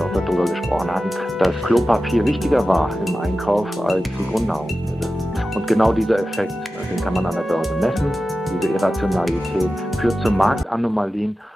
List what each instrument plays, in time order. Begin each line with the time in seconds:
Already playing: synth keys G3 F#4 A4 B4, muted trumpet B4
0.11 fretless electric bass G1, synth keys G3 F#4 A4, kick, shaker
0.16 muted trumpet A4, synth keys E5
0.31 muted conga, shaker
0.47 open hi-hat, shaker
0.63 kick, muted conga, high conga, low conga, claves, shaker
0.79 muted trumpet B4, shaker
0.96 shaker
1.12 open hi-hat, shaker
1.29 muted conga, shaker
1.44 fretless electric bass D2, finger snap, claves, shaker
1.61 low conga, shaker
1.75 fretless electric bass D2, synth keys G3 F#4 A4 B4, kick, open hi-hat, shaker
1.94 shaker
2.10 shaker
2.27 claves, shaker
2.41 synth keys G3 F#4 A4 B4, kick, open hi-hat, shaker
2.59 shaker
2.71 fretless electric bass F1, synth keys F3 E4, kick, shaker
2.76 synth keys G4 A4
2.91 muted conga, shaker
3.07 open hi-hat, claves, shaker
3.24 kick, muted conga, high conga, shaker
3.40 shaker
3.57 shaker
3.72 open hi-hat, shaker
3.89 muted conga, claves, shaker
4.05 fretless electric bass C2, finger snap, shaker
4.22 shaker
4.37 fretless electric bass C2, kick, open hi-hat, shaker
4.54 shaker
4.69 fretless electric bass F1, claves, shaker
4.87 low conga, shaker
5.01 synth keys F3 E4 G4 A4, open hi-hat, shaker
5.20 muted conga, shaker
5.33 fretless electric bass A1, synth keys A3 G4 B4, kick, shaker
5.39 synth keys F#5
5.52 muted conga, claves, shaker
5.68 open hi-hat, shaker
5.85 kick, muted conga, high conga, low conga, shaker
6.01 shaker
6.18 shaker
6.33 open hi-hat, claves, shaker
6.50 muted conga, shaker
6.66 finger snap, shaker
6.83 low conga, shaker
6.96 synth keys A3 G4 B4, kick, open hi-hat, shaker
7.02 synth keys C#5
7.15 fretless electric bass E1, claves, shaker
7.32 muted trumpet C#5, shaker
7.49 shaker
7.64 kick, open hi-hat, shaker
7.81 shaker
7.94 fretless electric bass G1, ambient pad D3 G3 A3 F#5, synth keys G3 F#5, kick, open hi-hat, shaker
7.98 ambient pad B3, muted trumpet A4, synth keys A4 B4
8.14 open hi-hat, muted conga, shaker
8.29 high conga, shaker
8.46 open hi-hat, muted conga, high conga, shaker
8.62 muted trumpet G4, open hi-hat, claves, shaker
8.79 open hi-hat, shaker
8.94 kick, shaker
9.12 open hi-hat, muted conga, low conga, shaker
9.28 fretless electric bass D2, muted trumpet A4, finger snap, kick, open hi-hat, shaker
9.45 open hi-hat, claves, shaker
9.60 fretless electric bass D2, muted trumpet F#4, shaker
9.77 shaker
9.93 fretless electric bass G1, muted trumpet F#4, open hi-hat, low conga, shaker
10.10 open hi-hat, shaker
10.24 synth keys G3 F#4 A4 B4, muted trumpet F#4, kick, claves, shaker
10.42 muted conga, shaker
10.55 fretless electric bass G1, synth keys G3 F#5, kick, open hi-hat, shaker
10.59 muted trumpet G4, synth keys A4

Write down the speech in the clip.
auch darüber gesprochen hatten, dass Klopapier wichtiger war im Einkauf als die Grundnahrungsmittel. Und genau dieser Effekt, den kann man an der Börse messen. Diese Irrationalität führt zu Marktanomalien